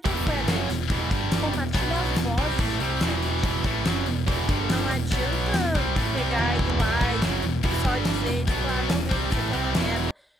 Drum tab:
HH |o-o-o-o-o-o-o-o-|o-o-o-o-o-o-o-o-|o-o-o-o-o-o-o-o-|o-o-o-o-o-o-----|
SD |----o-------o---|----o-------o---|----o-------o---|----o-----------|
T1 |----------------|----------------|----------------|------------o---|
FT |----------------|----------------|----------------|---------------o|
BD |o-o-----o-o-----|o-----o-o-------|o-o-----o-o-----|o-----o-o-----o-|

HH |o-o-o-o-o-o-o-o-|o-o-o-o-o-o-o-o-|
SD |----o-------o---|----o-------o---|
T1 |----------------|----------------|
FT |----------------|----------------|
BD |o-o-----o-o-----|o-----o-o-------|